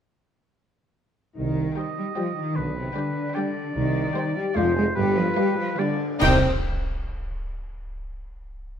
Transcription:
1.35 1.69 C2 medium
1.35 1.93 D#3 medium
1.35 1.93 D#4 medium
1.76 2.07 G3 soft
1.76 2.08 C5 medium
1.76 2.57 D#5 medium
1.76 2.06 G5 soft
1.97 2.05 G3 medium
1.97 2.18 G4 medium
2.16 2.37 F3 medium
2.16 2.47 G3 medium
2.16 2.25 F4 medium
2.16 2.47 C5 soft
2.16 2.46 G5 soft
2.36 2.56 D#3 medium
2.36 2.57 D#4 medium
2.56 2.88 B1 medium
2.56 2.89 B1 medium
2.56 2.77 D3 medium
2.56 2.77 D4 medium
2.56 3.36 B4 medium
2.76 2.96 C3 medium
2.76 2.85 C4 medium
2.96 3.74 D3 medium
2.96 3.26 G3 soft
2.96 3.74 D4 medium
2.96 3.26 D5 medium
2.96 3.26 G5 medium
3.34 3.66 G3 medium
3.34 3.65 D5 soft
3.34 4.58 D5 medium
3.34 3.66 G5 medium
3.75 4.08 C2 medium
3.75 4.35 D#3 medium
3.75 4.35 D#4 medium
4.15 4.45 G3 medium
4.15 4.46 C5 medium
4.15 4.46 G5 medium
4.35 4.43 G3 medium
4.35 4.57 G4 medium
4.55 4.88 F1 medium
4.55 4.88 F2 medium
4.55 4.76 F3 medium
4.55 4.86 G#3 medium
4.55 4.76 F4 medium
4.55 4.95 C5 medium
4.55 4.86 D5 medium
4.55 4.87 F5 medium
4.76 4.84 G#3 medium
4.76 4.85 G#4 loud
4.95 5.29 G1 medium
4.95 5.29 G2 medium
4.95 5.17 G3 medium
4.95 5.17 G4 loud
4.95 5.80 B4 medium
5.17 5.37 F3 medium
5.17 5.38 F4 loud
5.37 5.68 G3 medium
5.37 5.58 G3 medium
5.37 5.57 G4 loud
5.37 5.68 B4 medium
5.37 5.68 F5 medium
5.58 5.78 F3 medium
5.58 5.78 F4 medium
5.78 6.20 D3 medium
5.78 6.10 G3 medium
5.78 6.21 D4 medium
5.78 6.11 B4 medium
5.78 6.00 D5 medium
5.78 6.10 F5 medium
6.21 6.39 C2 medium
6.21 6.45 C2 medium
6.21 6.44 C4 medium
6.21 6.40 C4 medium
6.21 6.44 D#4 medium
6.21 6.39 G4 medium
6.21 6.45 C5 medium
6.21 6.44 G5 medium
6.21 concert bass drum medium
6.21 crash medium

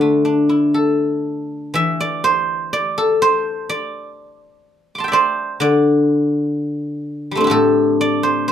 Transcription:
0.00 2.74 D3 soft
0.00 2.01 A3 soft
0.00 0.55 A4 medium
0.00 1.28 C5 medium
0.00 1.61 D5 medium
0.00 0.29 E5 medium
0.25 2.25 D4 soft
0.49 2.50 E4 soft
0.74 2.75 A4 soft
1.74 4.67 E3 soft
1.74 3.47 E5 medium
2.00 2.73 D5 medium
2.24 3.21 C5 medium
2.73 3.69 D5 medium
2.98 5.17 A4 medium
3.22 5.13 C5 medium
3.69 5.11 D5 medium
4.95 6.29 C6 soft
4.95 6.17 D6 soft
5.00 6.59 G5 soft
5.00 6.45 A5 soft
5.08 5.61 D5 soft
5.08 6.80 E5 soft
5.13 7.11 C5 medium
5.60 8.47 D3 medium
5.60 7.46 D5 medium
7.31 7.56 G3 soft
7.31 8.52 A3 soft
7.37 8.52 C4 soft
7.37 8.52 D4 soft
7.44 8.52 E4 soft
7.44 8.52 G4 medium
7.50 8.52 A2 medium
7.50 8.52 A4 medium
8.01 8.52 D5 medium
8.23 8.48 C5 medium
8.48 8.52 C5 medium

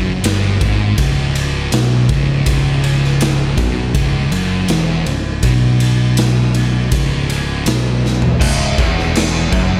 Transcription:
0.00 0.22 F#1 loud
0.00 0.23 F#2 loud
0.24 0.59 G1 medium
0.24 0.59 G2 medium
0.24 snare loud
0.24 ride loud
0.60 0.96 G#1 medium
0.60 0.97 G#2 loud
0.60 kick loud
0.60 ride medium
0.97 1.69 C#1 medium
0.97 1.71 C#2 loud
0.97 kick loud
0.97 ride loud
1.35 ride medium
1.72 2.07 B1 medium
1.72 2.09 B2 loud
1.72 snare loud
1.72 ride loud
2.09 2.44 C#1 loud
2.09 2.44 C#2 medium
2.09 kick loud
2.09 ride medium
2.45 3.54 C#1 medium
2.45 3.56 C#2 loud
2.45 kick loud
2.45 ride loud
2.84 ride medium
3.04 snare soft
3.21 snare loud
3.21 ride loud
3.57 3.93 B1 loud
3.57 3.93 B2 loud
3.57 kick loud
3.57 ride medium
3.94 4.30 C#1 medium
3.94 4.31 C#2 loud
3.94 kick loud
3.94 ride medium
4.32 4.67 F#1 medium
4.32 4.68 F#2 loud
4.32 ride medium
4.68 5.04 E1 loud
4.68 5.06 E2 loud
4.68 snare loud
4.68 ride medium
5.06 5.41 C#1 medium
5.06 5.36 C#2 medium
5.06 ride medium
5.43 6.88 B1 medium
5.43 6.91 B2 medium
5.43 kick loud
5.43 ride medium
5.80 ride medium
6.17 snare loud
6.17 ride loud
6.54 ride medium
6.92 7.63 C#1 medium
6.92 7.66 C#2 medium
6.92 kick loud
6.92 ride loud
7.30 ride medium
7.66 8.37 B1 medium
7.66 8.41 B2 loud
7.66 snare loud
7.66 ride loud
8.05 snare medium
8.22 floor tom medium
8.41 8.76 C#1 medium
8.41 8.80 C#2 loud
8.41 kick loud
8.41 crash loud
8.78 9.49 E1 loud
8.78 9.52 E2 loud
8.78 kick loud
8.78 crash medium
8.99 snare soft
9.15 snare loud
9.15 crash loud
9.52 9.80 F#1 loud
9.52 9.80 F#2 loud
9.52 kick loud
9.52 crash medium

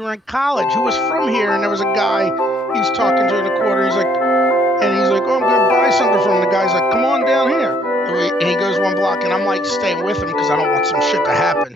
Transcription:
0.56 1.10 C3 soft
0.56 0.89 G4 soft
0.56 0.89 C5 soft
0.56 0.89 A5 soft
0.87 1.19 E4 soft
0.87 1.20 E5 soft
0.87 1.18 G5 soft
1.17 1.72 C3 soft
1.17 1.49 G4 soft
1.17 1.50 C5 soft
1.17 1.24 A5 soft
1.34 1.40 B5 soft
1.48 1.78 E4 soft
1.48 1.78 E5 soft
1.48 1.55 A5 soft
1.78 2.32 C3 soft
1.78 2.10 G4 soft
1.78 2.11 C5 soft
1.78 2.35 E5 soft
1.78 2.08 G5 soft
2.09 2.41 E4 soft
2.09 2.16 E5 soft
2.09 2.41 E5 soft
2.38 2.93 C3 soft
2.38 2.71 G4 soft
2.38 2.72 C5 soft
2.38 2.99 C5 soft
2.38 2.45 A5 medium
2.69 2.98 E4 soft
2.69 3.00 E5 soft
2.69 2.98 G5 soft
2.99 3.53 C3 soft
2.99 3.31 C4 soft
2.99 3.32 A4 soft
2.99 5.37 C5 soft
2.99 3.31 F5 soft
3.29 3.62 F4 soft
3.29 3.62 C5 soft
3.29 3.61 D5 medium
3.60 4.13 C3 soft
3.60 3.92 C4 soft
3.60 3.92 A4 soft
3.60 4.07 E5 soft
3.90 4.20 F4 soft
3.90 4.20 C5 soft
4.05 5.11 F5 soft
4.20 4.73 C3 soft
4.20 4.52 C4 soft
4.20 4.52 A4 soft
4.50 4.83 F4 soft
4.50 4.82 C5 soft
4.81 5.34 C3 soft
4.81 5.13 C4 soft
4.81 5.12 A4 soft
5.11 5.40 F4 soft
5.11 5.41 C5 soft
5.40 5.93 B2 soft
5.40 5.72 G4 soft
5.40 5.72 D5 soft
5.40 6.02 E5 medium
5.40 5.72 A5 medium
5.70 6.02 F4 soft
5.70 6.02 B4 soft
5.70 6.02 G5 medium
6.00 6.54 B2 soft
6.00 6.32 G4 soft
6.00 6.62 D5 soft
6.00 6.33 D5 soft
6.00 6.17 A5 medium
6.15 6.30 B5 medium
6.31 6.61 F4 soft
6.31 6.61 B4 soft
6.31 6.37 A5 medium
6.60 7.05 C3 soft
6.60 6.93 G4 soft
6.60 6.94 C5 soft
6.60 7.23 E5 soft
6.60 7.05 G5 medium
6.92 7.23 E4 soft
6.92 7.23 E5 soft
7.07 7.23 F5 soft
7.21 7.75 C3 soft
7.21 7.54 G4 soft
7.21 7.83 C5 soft
7.21 7.54 C5 soft
7.21 7.52 E5 soft
7.52 7.82 E4 soft
7.52 7.83 E5 soft
7.52 7.59 E5 soft
7.82 8.38 G2 soft
7.82 8.16 B3 soft
7.82 8.16 B4 soft
7.82 9.97 B4 soft
7.82 9.96 D5 soft
8.14 8.47 D4 soft
8.14 8.46 D5 soft
8.45 9.00 G2 soft
8.45 8.77 B3 soft
8.45 8.78 B4 soft
8.76 9.07 D4 soft
8.76 9.07 D5 soft
9.07 9.62 G2 soft
9.07 9.40 B3 soft
9.07 9.40 B4 soft
9.39 9.71 D4 soft
9.39 9.72 D5 soft
9.70 10.25 G2 soft
9.70 10.02 B3 soft
9.70 10.03 B4 soft
10.01 10.32 D4 soft
10.01 10.32 D5 soft
10.32 10.87 D2 soft
10.32 10.65 D4 soft
10.32 10.90 A4 soft
10.32 10.65 B4 soft
10.32 10.64 A5 soft
10.63 10.95 F4 soft
10.63 10.96 A4 soft
10.63 10.93 G5 soft
10.93 11.47 D2 soft
10.93 11.25 D4 soft
10.93 11.26 B4 soft
10.93 11.64 D5 soft
10.93 11.08 A5 soft
11.10 11.24 B5 soft
11.24 11.54 F4 soft
11.24 11.54 A4 soft
11.24 11.54 A5 soft
11.54 11.64 E2 soft
11.54 11.64 D4 soft
11.54 11.64 D5 soft
11.54 11.64 G#5 soft

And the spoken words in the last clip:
were in college who was from here and there was a guy he was talking to in a quarter and he's like and he's like, Oh, I'm gonna buy something from him. The guy's like, Come on down here. And we and he goes one block and I'm like staying with him because I don't want some shit to happen